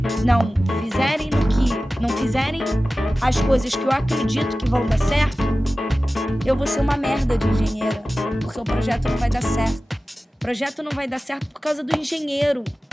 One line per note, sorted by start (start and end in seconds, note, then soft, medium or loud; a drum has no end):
0.04 0.22 A3 medium
0.04 0.17 E4 medium
0.04 0.17 G#4 medium
0.04 0.16 C#5 medium
0.17 0.28 A1 loud
0.17 muted clean electric guitar stroke medium
0.30 0.40 F#2 loud
0.30 muted clean electric guitar stroke soft
0.43 muted clean electric guitar stroke soft
0.56 0.68 F#2 loud
0.68 0.79 E2 medium
0.68 0.80 A3 medium
0.68 0.80 E4 medium
0.68 0.81 G#4 medium
0.68 0.81 C#5 medium
0.81 muted clean electric guitar stroke medium
0.94 1.04 F#2 medium
0.94 1.06 A3 medium
0.94 1.06 E4 medium
0.94 1.07 G#4 medium
0.94 1.07 C#5 medium
1.07 muted clean electric guitar stroke soft
1.19 1.30 F1 medium
1.19 muted clean electric guitar stroke medium
1.32 1.63 F#1 loud
1.32 1.50 A3 medium
1.32 1.44 E4 medium
1.32 1.44 G#4 medium
1.32 1.43 C#5 medium
1.45 muted clean electric guitar stroke soft
1.57 muted clean electric guitar stroke soft
1.70 1.82 A3 soft
1.70 1.82 E4 medium
1.70 1.82 G#4 medium
1.70 1.82 C#5 medium
1.83 2.04 C#2 medium
1.83 muted clean electric guitar stroke soft
1.97 muted clean electric guitar stroke soft
2.09 2.28 A3 medium
2.09 2.22 E4 medium
2.09 2.21 G#4 medium
2.09 2.21 C#5 medium
2.21 2.31 A1 loud
2.21 muted clean electric guitar stroke medium
2.33 2.54 F#1 medium
2.33 muted clean electric guitar stroke soft
2.47 muted clean electric guitar stroke soft
2.60 2.77 A3 medium
2.60 2.73 E4 medium
2.60 2.73 G#4 medium
2.60 2.74 D#5 loud
2.71 2.82 A1 loud
2.71 muted clean electric guitar stroke soft
2.85 muted clean electric guitar stroke medium
2.97 3.07 C#2 medium
2.97 3.09 A3 medium
2.97 3.09 E4 medium
2.97 3.09 G#4 medium
2.97 3.11 D#5 loud
3.09 3.20 E1 medium
3.09 muted clean electric guitar stroke soft
3.22 3.35 F1 medium
3.22 muted clean electric guitar stroke soft
3.35 3.56 F#1 loud
3.35 3.54 A3 medium
3.35 3.49 E4 medium
3.35 3.48 G#4 medium
3.35 3.47 C#5 medium
3.48 muted clean electric guitar stroke medium
3.61 muted clean electric guitar stroke medium
3.73 3.85 A3 medium
3.73 3.85 E4 medium
3.73 3.85 G#4 medium
3.73 3.86 C#5 medium
3.73 muted upright bass stroke soft
3.86 muted clean electric guitar stroke soft
3.98 4.09 B1 medium
3.98 muted clean electric guitar stroke soft
4.11 4.29 A3 loud
4.11 4.24 E4 medium
4.11 4.23 G#4 loud
4.11 4.23 C#5 loud
4.23 4.34 A1 loud
4.23 muted clean electric guitar stroke soft
4.37 4.55 A3 medium
4.37 4.55 E4 medium
4.37 4.55 G#4 loud
4.37 4.55 C#5 medium
4.49 muted upright bass stroke soft
4.62 4.73 A1 medium
4.62 muted clean electric guitar stroke soft
4.75 4.86 A3 medium
4.75 4.87 E4 medium
4.75 4.87 G#4 medium
4.75 4.87 C#5 medium
4.87 5.09 E1 loud
4.87 muted clean electric guitar stroke soft
5.00 5.12 A3 medium
5.00 5.13 E4 medium
5.00 5.13 G#4 medium
5.00 5.14 D#5 medium
5.13 5.23 F#1 loud
5.13 muted clean electric guitar stroke soft
5.27 muted clean electric guitar stroke soft
5.38 5.70 F#1 loud
5.38 5.57 A3 medium
5.38 5.52 E4 medium
5.38 5.52 G#4 medium
5.38 5.51 C#5 medium
5.52 muted clean electric guitar stroke soft
5.65 muted clean electric guitar stroke soft
5.78 5.89 A3 medium
5.78 5.89 E4 medium
5.78 5.89 G#4 medium
5.78 5.89 C#5 medium
5.90 6.11 C#2 medium
5.90 muted clean electric guitar stroke soft
6.03 muted clean electric guitar stroke medium
6.15 6.33 A3 medium
6.15 6.28 E4 medium
6.15 6.27 G#4 medium
6.15 6.26 C#5 medium
6.28 6.38 A1 loud
6.28 muted clean electric guitar stroke medium
6.40 6.62 F#1 medium
6.40 muted clean electric guitar stroke soft
6.53 muted clean electric guitar stroke soft
6.65 6.84 A3 medium
6.65 6.78 E4 loud
6.65 6.77 G#4 medium
6.65 6.78 D#5 medium
6.78 6.89 A1 loud
6.78 muted clean electric guitar stroke soft
6.91 muted clean electric guitar stroke soft
7.04 7.14 C#2 medium
7.04 7.17 A3 medium
7.04 7.17 E4 medium
7.04 7.17 G#4 medium
7.04 7.18 D#5 medium
7.17 7.29 E1 medium
7.17 muted clean electric guitar stroke soft
7.29 7.40 F1 medium
7.29 muted clean electric guitar stroke soft
7.41 7.63 F#1 loud
7.41 7.59 A3 medium
7.41 7.54 E4 medium
7.41 7.54 G#4 medium
7.41 7.53 C#5 medium
7.55 muted clean electric guitar stroke soft
7.67 muted clean electric guitar stroke soft
7.80 7.92 A3 soft
7.80 7.92 E4 medium
7.80 7.92 G#4 medium
7.80 7.92 C#5 medium
7.80 muted upright bass stroke soft
7.93 muted clean electric guitar stroke soft
8.05 8.16 B1 medium
8.05 muted clean electric guitar stroke soft
8.17 8.38 A3 medium
8.17 8.30 E4 medium
8.17 8.30 G#4 medium
8.17 8.29 C#5 loud
8.30 8.42 A1 medium
8.30 muted clean electric guitar stroke soft
8.44 muted clean electric guitar stroke soft
8.55 muted clean electric guitar stroke soft
8.55 muted upright bass stroke soft
8.68 8.80 A1 medium
8.68 8.89 A3 medium
8.68 8.81 E4 medium
8.68 8.80 G#4 medium
8.68 8.81 D#5 medium
8.81 muted clean electric guitar stroke soft
8.93 9.16 E1 medium
8.93 muted clean electric guitar stroke soft
9.05 9.17 A3 medium
9.05 9.17 E4 medium
9.05 9.17 G#4 medium
9.05 9.18 D#5 medium
9.18 9.31 F#1 medium
9.18 muted clean electric guitar stroke soft
9.31 muted clean electric guitar stroke soft
9.43 9.69 F#1 loud
9.43 9.60 A3 medium
9.43 9.60 E4 medium
9.43 9.60 G#4 medium
9.43 9.61 C#5 medium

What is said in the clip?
não fizerem no que, não fizerem as coisas que eu acredito que vão dar certo, eu vou ser uma merda de engenheira, porque o projeto não vai dar certo. O projeto não vai dar certo por causa do engenheiro,